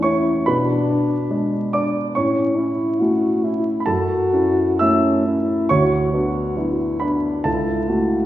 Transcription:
Already playing: grand piano E2 A3 C#4 E4 E5 E6
0.02 grand piano C#4 E4 C#5 C#6, french horn E4
0.46 grand piano B2 B4 B5, french horn D4
0.90 grand piano D4
1.30 grand piano G#3 D4
1.73 grand piano D4 D5 D6
2.15 grand piano A2 C#5 C#6, french horn C#4
2.57 grand piano C#4 E4, french horn E4
3.00 grand piano A3 C#4 E4, french horn F#4
3.44 grand piano C#4 E4, french horn E4
3.80 grand piano B5
3.86 grand piano F#2 A4 A5, french horn F#4
4.33 grand piano C#4 E4
4.79 grand piano A3 C#4 E4 E5 E6, french horn C#4
5.26 grand piano C#4 E4, french horn E4
5.69 grand piano D2 C#5 C#6, french horn F#4
6.13 grand piano B3 D4, french horn F#4
6.56 grand piano F#3 B3 D4, french horn E4
7.00 grand piano B3 D4 B4 B5, french horn D4
7.44 grand piano C#2 A4 A5, french horn E4
7.89 grand piano A3 E4, french horn F#4

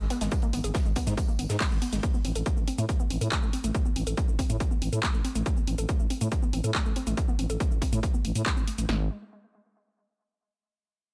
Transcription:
0.10 synth arpeggio sound B3, open hi-hat, tambourine
0.21 fm bass G#1, synth arpeggio sound G#3, snare, closed hi-hat, shaker
0.31 synth arpeggio sound G#3, kick, closed hi-hat, tambourine, shaker
0.42 synth arpeggio sound A#3, closed hi-hat, shaker
0.53 fm bass G#1, synth arpeggio sound B3, open hi-hat, tambourine
0.64 fm bass G#1, synth arpeggio sound G#4, closed hi-hat, shaker
0.74 synth arpeggio sound G#3, kick, snare, closed hi-hat, tambourine, shaker
0.85 fm bass G#1, synth arpeggio sound G#3, shaker
0.95 synth arpeggio sound B3, kick, open hi-hat, tambourine
1.07 fm bass G#2, synth arpeggio sound G#3, snare, closed hi-hat, shaker
1.17 synth arpeggio sound G#3, kick, closed hi-hat, tambourine, shaker
1.28 synth arpeggio sound A#3, shaker
1.39 fm bass G#1, synth arpeggio sound B3, open hi-hat, tambourine
1.49 fm bass G#2, synth arpeggio sound G#4, snare, closed hi-hat, shaker
1.60 synth arpeggio sound G#3, kick, snare, clap, closed hi-hat, open hi-hat, shaker
1.71 fm bass G#1, synth arpeggio sound G#3, shaker
1.82 synth arpeggio sound B3, open hi-hat, tambourine
1.92 fm bass G#1, synth arpeggio sound G#3, snare, closed hi-hat, shaker
2.03 synth arpeggio sound A3, kick, closed hi-hat, shaker
2.14 synth arpeggio sound B3, shaker
2.24 fm bass A1, synth arpeggio sound C4, open hi-hat
2.35 fm bass A1, synth arpeggio sound A4, closed hi-hat, shaker
2.46 synth arpeggio sound A3, kick, closed hi-hat, shaker
2.57 fm bass A1, synth arpeggio sound A3, shaker
2.67 synth arpeggio sound C4, open hi-hat
2.78 fm bass A2, synth arpeggio sound A3, closed hi-hat, shaker
2.89 synth arpeggio sound A3, kick, closed hi-hat, shaker
3.00 synth arpeggio sound B3, shaker
3.10 fm bass A1, synth arpeggio sound C4, open hi-hat
3.21 fm bass A2, synth arpeggio sound A4, closed hi-hat, shaker
3.32 synth arpeggio sound A3, kick, clap, closed hi-hat, shaker
3.42 fm bass A1, synth arpeggio sound A3, shaker
3.53 synth arpeggio sound C4, open hi-hat
3.64 fm bass A1, synth arpeggio sound A3, closed hi-hat, shaker
3.75 kick, closed hi-hat, shaker
3.85 synth arpeggio sound B3, shaker
3.96 fm bass A1, synth arpeggio sound C4, open hi-hat
4.07 fm bass A1, synth arpeggio sound A4, closed hi-hat, shaker
4.17 synth arpeggio sound A3, kick, closed hi-hat, shaker
4.28 fm bass A1, synth arpeggio sound A3, shaker
4.39 synth arpeggio sound C4, kick, open hi-hat
4.50 fm bass A2, synth arpeggio sound A3, closed hi-hat, shaker
4.60 synth arpeggio sound A3, kick, closed hi-hat, shaker
4.71 synth arpeggio sound B3, shaker
4.82 fm bass A1, synth arpeggio sound C4, open hi-hat
4.92 fm bass A2, synth arpeggio sound A4, closed hi-hat, shaker
5.03 synth arpeggio sound A3, kick, clap, closed hi-hat, shaker
5.14 fm bass A1, synth arpeggio sound A3, shaker
5.24 synth arpeggio sound C4, open hi-hat
5.35 fm bass A1, synth arpeggio sound A3, closed hi-hat, shaker
5.46 synth arpeggio sound A3, kick, closed hi-hat, shaker
5.57 synth arpeggio sound B3, shaker
5.67 fm bass A1, synth arpeggio sound C4, open hi-hat
5.78 fm bass A1, synth arpeggio sound A4, closed hi-hat, shaker
5.89 synth arpeggio sound A3, kick, closed hi-hat, shaker
6.00 fm bass A1, synth arpeggio sound A3, shaker
6.10 synth arpeggio sound C4, open hi-hat
6.21 fm bass A2, synth arpeggio sound A3, closed hi-hat, shaker
6.32 kick, closed hi-hat, shaker
6.43 synth arpeggio sound B3, shaker
6.53 fm bass A1, synth arpeggio sound C4, open hi-hat
6.64 fm bass A2, synth arpeggio sound A4, closed hi-hat, shaker
6.75 synth arpeggio sound A3, kick, clap, closed hi-hat, shaker
6.85 fm bass A1, synth arpeggio sound A3, shaker
6.96 synth arpeggio sound C4, open hi-hat
7.07 fm bass A1, synth arpeggio sound A3, closed hi-hat, shaker
7.17 synth arpeggio sound A3, kick, closed hi-hat, shaker
7.28 synth arpeggio sound B3, shaker
7.39 fm bass A1, synth arpeggio sound C4, open hi-hat
7.49 fm bass A1, synth arpeggio sound A4, closed hi-hat, shaker
7.60 synth arpeggio sound A3, kick, closed hi-hat, shaker
7.71 fm bass A1, synth arpeggio sound A3, shaker
7.82 synth arpeggio sound C4, kick, open hi-hat
7.92 fm bass A2, synth arpeggio sound A3, closed hi-hat, shaker
8.03 synth arpeggio sound A3, kick, closed hi-hat, shaker
8.14 synth arpeggio sound B3, shaker
8.24 fm bass A1, synth arpeggio sound A3, open hi-hat
8.35 fm bass A2, synth arpeggio sound A3, closed hi-hat, shaker
8.46 synth arpeggio sound A3, kick, clap, closed hi-hat, shaker
8.57 fm bass A1, synth arpeggio sound C4, shaker
8.67 synth arpeggio sound A3, open hi-hat
8.78 fm bass A1, synth arpeggio sound A3, closed hi-hat, shaker
8.89 fm bass G#1, synth arpeggio sound G#3, snare

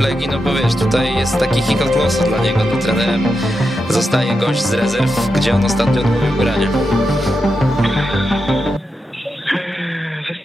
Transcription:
Already playing: analog synth bass F1, string machine F3 G3 C4 G4 C5
0.11 synth arpeggio sound C3
0.29 synth arpeggio sound F2
0.46 synth arpeggio sound F3
0.63 synth arpeggio sound A#2
0.81 synth arpeggio sound A2
0.98 synth arpeggio sound C3
1.16 synth arpeggio sound F2
1.33 synth arpeggio sound F3
1.51 synth arpeggio sound A#2
1.68 synth arpeggio sound A2
1.86 synth arpeggio sound C3
2.03 synth arpeggio sound F2
2.20 synth arpeggio sound F3
2.38 synth arpeggio sound A#2
2.55 synth arpeggio sound A2
2.73 synth arpeggio sound C3
2.90 synth arpeggio sound F2
3.08 synth arpeggio sound F3
3.25 synth arpeggio sound A#2
3.42 synth arpeggio sound A2
3.60 synth arpeggio sound C3
3.77 synth arpeggio sound F2
3.95 synth arpeggio sound F3
4.12 analog synth bass G1, synth arpeggio sound C3
4.30 synth arpeggio sound A#2
4.47 synth arpeggio sound D3
4.63 synth arpeggio sound G2, string machine A#3 A4
4.82 synth arpeggio sound G3
4.99 synth arpeggio sound C3
5.09 string machine D4
5.17 synth arpeggio sound A#2
5.35 synth arpeggio sound D3
5.52 synth arpeggio sound G2
5.63 string machine D5
5.69 synth arpeggio sound G3
5.87 synth arpeggio sound C3
6.04 synth arpeggio sound A#2
6.22 synth arpeggio sound D3
6.39 synth arpeggio sound G2
6.56 synth arpeggio sound G3
6.74 synth arpeggio sound C3
6.91 synth arpeggio sound A#2
7.09 synth arpeggio sound D3
7.26 synth arpeggio sound G2
7.44 synth arpeggio sound G3
7.61 synth arpeggio sound C3
7.79 synth arpeggio sound A#2
7.96 synth arpeggio sound D3
8.13 synth arpeggio sound G2
8.31 synth arpeggio sound G3
8.48 synth arpeggio sound C3
8.66 synth arpeggio sound D3

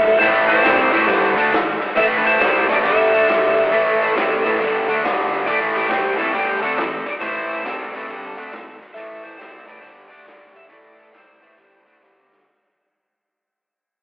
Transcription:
Already playing: lead electric guitar A4, electric slide guitar E5
0.07 ride
0.19 distorted electric guitar A2 E3 A3, lead electric guitar E4, electric slide guitar C5, kick, ride
0.23 fingered electric bass A1
0.49 lead electric guitar E4, electric slide guitar C5, ride
0.64 fingered electric bass C2, distorted electric guitar C3 G3 C4, snare, ride
0.92 fingered electric bass A1, distorted electric guitar A2 E3 A3, kick, ride
1.07 fingered electric bass G1, distorted electric guitar G2 D3 G3, kick, ride
1.36 fingered electric bass D2, distorted electric guitar D3 A3 D4, ride
1.53 fingered electric bass A1, distorted electric guitar A2 E3, snare, ride
1.82 ride
1.95 fingered electric bass A1, distorted electric guitar A2 E3 A3, lead electric guitar A4, electric slide guitar E5, kick, ride
2.18 lead electric guitar D4, electric slide guitar B4
2.26 lead electric guitar E4, electric slide guitar C5, ride
2.40 fingered electric bass C2, distorted electric guitar C3 G3 C4, snare, ride
2.68 fingered electric bass A1, distorted electric guitar A2 E3 A3, lead electric guitar D#4, electric slide guitar D5, kick, ride
2.83 fingered electric bass G1, distorted electric guitar G2 D3 G3, lead electric guitar A4, kick, ride
2.87 electric slide guitar E5
3.13 fingered electric bass D2, distorted electric guitar D3 A3 D4, ride
3.28 fingered electric bass G1, distorted electric guitar G2 D3 G3, snare, ride
3.58 ride
3.71 fingered electric bass A1, distorted electric guitar A2 E3 A3, kick, ride
4.02 ride
4.15 fingered electric bass C2, distorted electric guitar C3 G3 C4, snare, ride
4.44 fingered electric bass A1, distorted electric guitar A2 E3 A3, kick, snare, ride
4.59 fingered electric bass G1, distorted electric guitar G2 D3 G3, kick, ride
4.88 fingered electric bass D2, distorted electric guitar D3 A3 D4, ride
5.03 fingered electric bass G1, distorted electric guitar G2 D3 G3, snare, ride
5.19 snare
5.34 ride
5.46 fingered electric bass A1, distorted electric guitar A2 E3 A3, lead electric guitar A4, electric slide guitar D5, kick, ride
5.76 lead electric guitar A3, electric slide guitar G4, ride
5.89 fingered electric bass C2, distorted electric guitar C3 G3 C4, snare, ride
6.18 fingered electric bass A1, distorted electric guitar A2 E3 A3, electric slide guitar A4, kick, ride
6.22 lead electric guitar C4
6.33 fingered electric bass G1, distorted electric guitar G2 D3 G3, lead electric guitar A3, electric slide guitar G4, kick, ride
6.62 fingered electric bass D2, distorted electric guitar D3 A3 D4, lead electric guitar C4, electric slide guitar A4, ride
6.77 fingered electric bass A1, distorted electric guitar A2 E3, snare, ride
7.06 lead electric guitar D#4, electric slide guitar D5, ride
7.20 fingered electric bass A1, distorted electric guitar A2 E3 A3, lead electric guitar E4, electric slide guitar C5, kick, ride
7.51 ride
7.64 fingered electric bass C2, distorted electric guitar C3 G3 C4, lead electric guitar C4, electric slide guitar A4, snare, ride
7.94 fingered electric bass A1, distorted electric guitar A2 E3 A3, kick, ride
8.08 fingered electric bass G1, distorted electric guitar G2 D3 G3, kick, ride
8.37 fingered electric bass D2, distorted electric guitar D3 A3 D4, ride
8.52 fingered electric bass A1, distorted electric guitar A2 E3, snare, ride
8.69 snare
8.82 ride
8.94 fingered electric bass A1, distorted electric guitar A2 E3 A3, lead electric guitar A4, electric slide guitar E5, kick, ride
9.23 lead electric guitar E4, electric slide guitar C5, ride
9.39 fingered electric bass C2, distorted electric guitar C3 G3 C4, snare, ride
9.66 fingered electric bass A1, distorted electric guitar A2 E3 A3, lead electric guitar D#4, electric slide guitar D5, kick, ride
9.81 fingered electric bass G1, distorted electric guitar G2 D3 G3, lead electric guitar E4, electric slide guitar C5, kick, ride
10.09 fingered electric bass D2, distorted electric guitar D3 A3 D4, lead electric guitar G4, electric slide guitar D5, ride
10.26 fingered electric bass G1, distorted electric guitar G2 D3 G3, snare, ride
10.56 lead electric guitar G4, electric slide guitar E5, ride
10.69 fingered electric bass A1, distorted electric guitar A2 E3 A3, lead electric guitar A4, kick, ride
10.73 electric slide guitar D5
10.99 ride
11.13 fingered electric bass C2, distorted electric guitar C3 G3 C4, lead electric guitar E4, snare, ride
11.17 electric slide guitar C5
11.41 fingered electric bass A1, distorted electric guitar A2 E3 A3, kick, snare, ride
11.58 fingered electric bass G1, distorted electric guitar G2 D3 G3, kick, ride
11.85 fingered electric bass D2, distorted electric guitar D3 A3 D4, ride
12.00 fingered electric bass G1, distorted electric guitar G2 D3 G3, snare
12.32 snare
12.39 snare

